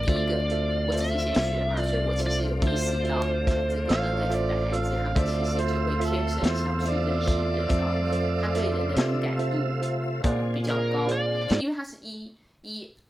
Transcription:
Already playing: lead electric guitar D5
0.07 fingered electric bass D2, tonewheel organ A3 C4 D4 F4, tine electric piano F4 A4 C5 E5, kick, closed hi-hat
0.17 lead electric guitar D5
0.50 tine electric piano F4 A4 C5 E5, closed hi-hat
0.92 tine electric piano F4 A4 C5 E5, closed hi-hat
1.00 lead electric guitar E5
1.34 fingered electric bass C2, tine electric piano F4 A4 C5 E5, snare, closed hi-hat
1.77 tine electric piano F4 A4 C5 E5, closed hi-hat
1.81 lead electric guitar D5
2.19 tine electric piano F4 A4 C5 E5, closed hi-hat
2.26 lead electric guitar D5
2.62 fingered electric bass D2, tine electric piano F4 A4 C5 E5, kick, closed hi-hat
2.68 lead electric guitar C5
3.04 tine electric piano F4 A4 C5 E5, closed hi-hat
3.46 tine electric piano F4 A4 C5 E5, kick, snare, closed hi-hat
3.88 fingered electric bass A1, tine electric piano F4 A4 C5 E6, harmonica F5, snare, closed hi-hat
4.30 tine electric piano F4 A4 C5 E5, closed hi-hat
4.35 harmonica D5
4.72 tine electric piano F4 A4 C5 E6, harmonica F5, closed hi-hat
5.15 fingered electric bass D2, tonewheel organ A3 C4 F4 E5, tine electric piano F4 A4 C5 E5, harmonica D5, kick, closed hi-hat
5.57 tine electric piano F4 A4 C5 E5, harmonica C5, closed hi-hat
6.00 tine electric piano F4 A4 C5 E5, closed hi-hat
6.05 harmonica A4
6.42 fingered electric bass E2, tine electric piano F4 A4 C5 E5, closed hi-hat
6.46 harmonica C5, snare
6.85 tine electric piano F4 A4 C5 E5, harmonica D5, closed hi-hat
7.27 tine electric piano F4 A4 C5 E5, kick, closed hi-hat
7.69 fingered electric bass F2, tine electric piano F4 A4 C5 E5, kick, closed hi-hat
8.12 tine electric piano F4 A4 C5 E5, closed hi-hat
8.54 tine electric piano F4 A4 C5 E5, snare, closed hi-hat
8.97 fingered electric bass C3, tine electric piano F4 A4 C5 E5, snare, closed hi-hat
9.39 tine electric piano F4 A4 C5 E5, closed hi-hat
9.81 tine electric piano F4 A4 C5 E5, closed hi-hat
10.23 fingered electric bass A#2, tonewheel organ C4 D4 F4 G#4, tine electric piano F4 G#4 C5 D5, kick, closed hi-hat
10.67 tine electric piano F4 G#4 C5 D5, lead electric guitar A#4, closed hi-hat
11.07 tine electric piano F4 G#4 C5 D5, closed hi-hat
11.11 lead electric guitar D5
11.50 fingered electric bass G#2, tine electric piano F4 G#4 C5 D5, snare, closed hi-hat

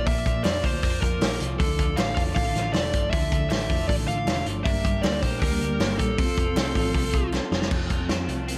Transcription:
Already playing: clean electric guitar F3 A#3, woodwind section A#4 D5 A5 D6
0.06 picked electric bass A#1, clean electric guitar A#2 D4, lead electric guitar E5, kick, hi-hat pedal, open hi-hat
0.25 picked electric bass A#1, clean electric guitar F3, kick, hi-hat pedal, open hi-hat
0.44 picked electric bass F2, clean electric guitar A#3, lead electric guitar D5, snare, clap, hi-hat pedal, open hi-hat
0.63 picked electric bass D2, clean electric guitar F3, lead electric guitar C5, kick, hi-hat pedal, open hi-hat
0.83 picked electric bass F2, clean electric guitar A#3, kick, clap, hi-hat pedal, open hi-hat
1.01 picked electric bass F2, clean electric guitar F3, lead electric guitar A#4, kick, hi-hat pedal, open hi-hat
1.22 picked electric bass A#1, clean electric guitar A#3, snare, clap, hi-hat pedal, open hi-hat
1.40 picked electric bass C2, clean electric guitar F3, hi-hat pedal, open hi-hat
1.59 picked electric bass D2, clean electric guitar D3 F3 D4 E4 A4, lead electric guitar A4, woodwind section A4 D5, kick, hi-hat pedal, open hi-hat
1.78 picked electric bass D2, clean electric guitar F3, kick, hi-hat pedal, open hi-hat
1.88 clean electric guitar D4 E4 A4
1.96 picked electric bass A1, clean electric guitar G3, lead electric guitar F5, snare, clap, hi-hat pedal, open hi-hat
2.08 clean electric guitar A3
2.15 picked electric bass F1, clean electric guitar F3 D4 E4, lead electric guitar F5, kick, hi-hat pedal, open hi-hat
2.19 clean electric guitar A4
2.35 picked electric bass A1, clean electric guitar A3, lead electric guitar F5, kick, hi-hat pedal, open hi-hat
2.45 clean electric guitar D3 F3 D4 E4 A4
2.55 picked electric bass A1, clean electric guitar F3, snare, hi-hat pedal, open hi-hat
2.73 picked electric bass E1, clean electric guitar A3, lead electric guitar D5, snare, clap, hi-hat pedal, open hi-hat
2.84 clean electric guitar D4 E4 A4
2.93 picked electric bass G1, clean electric guitar F3, kick, hi-hat pedal, open hi-hat
3.10 picked electric bass D2, clean electric guitar D3 F3 D4, lead electric guitar E5, kick, hi-hat pedal, open hi-hat
3.15 clean electric guitar E4 A4
3.32 picked electric bass D2, clean electric guitar F3, kick, hi-hat pedal, open hi-hat
3.41 clean electric guitar D4 E4 A4
3.49 picked electric bass A1, clean electric guitar A3, lead electric guitar E5, snare, clap, hi-hat pedal, open hi-hat
3.70 picked electric bass F1, clean electric guitar F3 D4 E4 A4, kick, hi-hat pedal, open hi-hat
3.88 picked electric bass A1, clean electric guitar A3, lead electric guitar D5, kick, hi-hat pedal, open hi-hat
3.99 clean electric guitar D3 F3 D4 E4 A4
4.08 picked electric bass A1, clean electric guitar F3, lead electric guitar F5, hi-hat pedal, open hi-hat
4.27 picked electric bass E1, clean electric guitar A3, snare, clap, hi-hat pedal, open hi-hat
4.37 clean electric guitar D4 E4 A4
4.46 picked electric bass G1, clean electric guitar F3, hi-hat pedal, open hi-hat
4.64 picked electric bass G1, clean electric guitar G2 G3 A#3 D4, woodwind section A#4 D5 G5 D6, lead electric guitar E5, kick, hi-hat pedal, open hi-hat
4.69 clean electric guitar A#4
4.84 picked electric bass G1, clean electric guitar G3, kick, hi-hat pedal, open hi-hat
4.94 clean electric guitar G3 A#3 D4 A#4
5.02 picked electric bass D2, clean electric guitar A#3, lead electric guitar D5, snare, clap, hi-hat pedal, open hi-hat
5.22 picked electric bass A#1, clean electric guitar G3 A#3 D4 A#4, lead electric guitar C5, kick, hi-hat pedal, open hi-hat
5.40 picked electric bass D2, clean electric guitar A#3, lead electric guitar A#4, kick, hi-hat pedal, open hi-hat
5.51 clean electric guitar G2 D3 G3 A#3 D4 A#4
5.61 picked electric bass D2, clean electric guitar G3, hi-hat pedal, open hi-hat
5.80 picked electric bass G1, clean electric guitar A#3, snare, clap, hi-hat pedal, open hi-hat
5.89 clean electric guitar G3 A#3 D4 A#4
5.98 picked electric bass A#1, clean electric guitar G3, lead electric guitar A4, kick, hi-hat pedal, open hi-hat
6.18 picked electric bass F1, clean electric guitar F2 F3 C4 F4 A4, woodwind section A4 C5 F5 C6, kick, hi-hat pedal, open hi-hat
6.37 picked electric bass F1, clean electric guitar F3, kick, hi-hat pedal, open hi-hat
6.47 clean electric guitar C4 F4 A4
6.56 picked electric bass C2, clean electric guitar A3, snare, clap, hi-hat pedal, open hi-hat
6.75 picked electric bass A1, clean electric guitar F3 C4 F4 A4, kick, hi-hat pedal, open hi-hat
6.94 picked electric bass C2, clean electric guitar G3, kick, hi-hat pedal, open hi-hat
7.04 clean electric guitar F3 A3 C4 F4 A4
7.14 picked electric bass C2, clean electric guitar F3, kick, hi-hat pedal, open hi-hat
7.33 clean electric guitar A3, snare, clap
7.42 clean electric guitar C4 F4 A4
7.52 picked electric bass F1, clean electric guitar F3, snare
7.62 snare
7.70 picked electric bass F1, clean electric guitar F2 F3 C4 F4 A4, kick, crash
7.90 picked electric bass F1, clean electric guitar F3, kick, closed hi-hat
7.99 clean electric guitar F3 C4 F4 A4
8.09 picked electric bass F2, clean electric guitar C4, snare, closed hi-hat
8.18 clean electric guitar F3 C4 F4 A4
8.28 picked electric bass C2, clean electric guitar A3, closed hi-hat
8.48 clean electric guitar C4, closed hi-hat

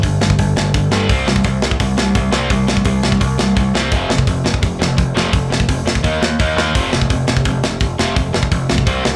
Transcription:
0.02 picked electric bass G1, distorted electric guitar G2 D3, kick, open hi-hat
0.20 picked electric bass G1, distorted electric guitar G2 D3, snare
0.30 kick
0.38 picked electric bass G1, distorted electric guitar G2 D3, kick, open hi-hat
0.56 picked electric bass G1, distorted electric guitar G2 D3, snare
0.74 picked electric bass G1, distorted electric guitar G2 D3, kick, open hi-hat
0.91 picked electric bass G1, distorted electric guitar G2 D3 G3, snare
1.09 picked electric bass C2, distorted electric guitar C3 G3 C4, kick, open hi-hat
1.26 picked electric bass C2, distorted electric guitar C3 G3, snare
1.36 kick
1.44 picked electric bass C2, distorted electric guitar C3 G3, kick, open hi-hat
1.62 picked electric bass C2, distorted electric guitar C3 G3, snare
1.71 kick
1.80 picked electric bass C2, distorted electric guitar C3 G3, kick, open hi-hat
1.97 picked electric bass C2, distorted electric guitar C3 G3, snare
2.15 picked electric bass C2, distorted electric guitar C3 G3, kick, open hi-hat
2.32 picked electric bass C2, distorted electric guitar C3 G3 C4, snare
2.50 picked electric bass C2, distorted electric guitar C3 G3, kick, open hi-hat
2.67 picked electric bass C2, distorted electric guitar C3 G3, snare
2.77 kick
2.85 picked electric bass C2, distorted electric guitar C3 G3, kick, open hi-hat
3.03 picked electric bass C2, distorted electric guitar C3 G3, snare
3.12 kick
3.20 picked electric bass C2, distorted electric guitar C3 G3, kick, open hi-hat
3.38 picked electric bass C2, distorted electric guitar C3 G3, snare
3.56 picked electric bass C2, distorted electric guitar C3 G3, kick, open hi-hat
3.75 picked electric bass C2, distorted electric guitar C3 G3 C4, snare
3.92 picked electric bass F1, distorted electric guitar F2 C3 F3, kick, open hi-hat
4.08 picked electric bass F1, distorted electric guitar F2 C3, snare
4.18 kick
4.27 picked electric bass F1, distorted electric guitar F2 C3, kick, open hi-hat
4.44 picked electric bass F1, distorted electric guitar F2 C3, snare
4.54 kick
4.62 picked electric bass F1, distorted electric guitar F2 C3, kick, open hi-hat
4.79 picked electric bass F1, distorted electric guitar F2 C3, snare
4.97 picked electric bass F1, distorted electric guitar F2 C3, kick, open hi-hat
5.14 picked electric bass F1, distorted electric guitar F2 C3 F3, snare
5.32 picked electric bass F1, distorted electric guitar F2 C3, kick, open hi-hat
5.49 picked electric bass F1, distorted electric guitar F2 C3, snare
5.60 kick
5.69 picked electric bass F1, distorted electric guitar F2 C3, kick, open hi-hat
5.84 picked electric bass F1, distorted electric guitar F2 C3, snare
5.95 kick
6.03 picked electric bass D#2, distorted electric guitar D#3 A#3 D#4, kick, open hi-hat
6.21 picked electric bass D#2, distorted electric guitar D#3 A#3, snare
6.39 picked electric bass D#2, distorted electric guitar D#3 A#3 D#4, kick, open hi-hat
6.56 picked electric bass D#2, distorted electric guitar D#3 A#3 D#4, snare
6.74 picked electric bass F1, distorted electric guitar F2 C3 F3, kick, open hi-hat
6.92 picked electric bass F1, distorted electric guitar F2 C3, snare
7.02 kick
7.10 picked electric bass F1, distorted electric guitar F2 C3, kick, open hi-hat
7.27 picked electric bass F1, distorted electric guitar F2 C3, snare
7.37 kick
7.45 picked electric bass F1, distorted electric guitar F2 C3, kick, open hi-hat
7.63 picked electric bass F1, distorted electric guitar F2 C3, snare
7.80 picked electric bass F1, distorted electric guitar F2 C3, kick, open hi-hat
7.98 picked electric bass F1, distorted electric guitar F2 C3 F3, snare
8.16 picked electric bass F1, distorted electric guitar F2 C3, kick, open hi-hat
8.33 picked electric bass F1, distorted electric guitar F2 C3, snare
8.43 kick
8.51 picked electric bass F1, distorted electric guitar F2 C3, kick, open hi-hat
8.69 picked electric bass B1, distorted electric guitar F2 C3, snare
8.78 kick
8.86 picked electric bass C2, distorted electric guitar C3 G3 C4, kick, open hi-hat
9.03 picked electric bass C2, distorted electric guitar C3 G3, snare

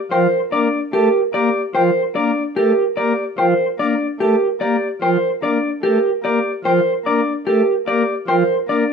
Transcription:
0.11 pipe organ F3, vibraphone A#4, clean electric guitar C5, flute G5
0.52 pipe organ A#3, vibraphone D4, clean electric guitar D5, flute D6
0.93 pipe organ A3, clean electric guitar G4, vibraphone A#4
1.34 pipe organ A#3, vibraphone G4, clean electric guitar D5
1.75 pipe organ F3, vibraphone A#4, clean electric guitar C5, flute G5
2.15 pipe organ A#3, vibraphone D4, clean electric guitar D5, flute D6
2.56 pipe organ A3, clean electric guitar G4, vibraphone A#4
2.97 pipe organ A#3, vibraphone G4, clean electric guitar D5
3.38 pipe organ F3, vibraphone A#4, clean electric guitar C5, flute G5
3.79 pipe organ A#3, vibraphone D4, clean electric guitar D5, flute D6
4.20 pipe organ A3, clean electric guitar G4, vibraphone A#4
4.61 pipe organ A#3, vibraphone G4, clean electric guitar D5
5.02 pipe organ F3, vibraphone A#4, clean electric guitar C5, flute G5
5.42 pipe organ A#3, vibraphone D4, clean electric guitar D5, flute D6
5.83 pipe organ A3, clean electric guitar G4, vibraphone A#4
6.24 pipe organ A#3, vibraphone G4, clean electric guitar D5
6.64 pipe organ F3, vibraphone A#4, clean electric guitar C5, flute G5
7.05 pipe organ A#3, vibraphone D4, clean electric guitar D5, flute D6
7.47 pipe organ A3, clean electric guitar G4, vibraphone A#4
7.87 pipe organ A#3, vibraphone G4, clean electric guitar D5
8.28 pipe organ F3, vibraphone A#4, clean electric guitar C5, flute G5
8.68 pipe organ A#3, vibraphone D4, clean electric guitar D5, flute D6

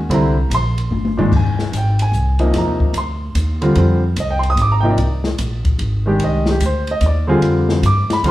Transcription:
0.09 upright bass C2, grand piano D3 G3 C4 E4, ride
0.14 grand piano A#5
0.50 upright bass A#1, hi-hat pedal, ride
0.55 grand piano C6
0.78 ride
0.91 upright bass G1, high tom
1.05 high tom
1.17 grand piano A#2 D#3 G#3 D4, floor tom
1.32 upright bass F1, kick, crash
1.36 grand piano G#5
1.59 snare
1.72 upright bass G#1, hi-hat pedal, ride
1.77 grand piano G5
1.99 grand piano G#5, ride
2.12 upright bass C2, hi-hat pedal
2.39 grand piano C3 F3 A#3 D#4, ride
2.53 upright bass F2, snare, ride
2.58 grand piano A#5
2.67 upright bass D#2
2.80 upright bass C2, kick
2.93 upright bass D2, hi-hat pedal, ride
2.98 grand piano C6
3.35 upright bass D#2, hi-hat pedal, ride
3.61 grand piano D3 G3 C4 F4, ride
3.75 upright bass F2, grand piano D3 G3 C4 F4, ride
4.16 upright bass C2, grand piano D#5, hi-hat pedal, ride
4.31 grand piano G5
4.39 grand piano C6, ride
4.50 grand piano D#6
4.56 upright bass G#1, hi-hat pedal, ride
4.62 grand piano D6
4.72 grand piano A#5
4.81 grand piano C3 F3 A#3 G5
4.85 grand piano D#4
4.91 grand piano D5
4.97 upright bass C2, ride
5.24 snare
5.38 upright bass A#1, hi-hat pedal, ride
5.65 kick, ride
5.79 upright bass G#1, ride
6.06 grand piano D#3 G#3 D4 G4
6.19 upright bass C2, ride
6.24 grand piano D#5
6.46 snare
6.51 grand piano G4
6.60 upright bass D2, hi-hat pedal, ride
6.66 grand piano C5
6.87 ride
6.91 grand piano D#5
7.01 upright bass D#2, hi-hat pedal, ride
7.06 grand piano D5
7.27 grand piano D3 G3 C4 F4 G#4
7.41 upright bass F2, ride
7.69 snare
7.82 upright bass G2, grand piano D6, hi-hat pedal, ride
8.09 grand piano B5, muted upright bass stroke, snare, ride
8.23 upright bass D#2, grand piano D3 G3 C4 F4, ride

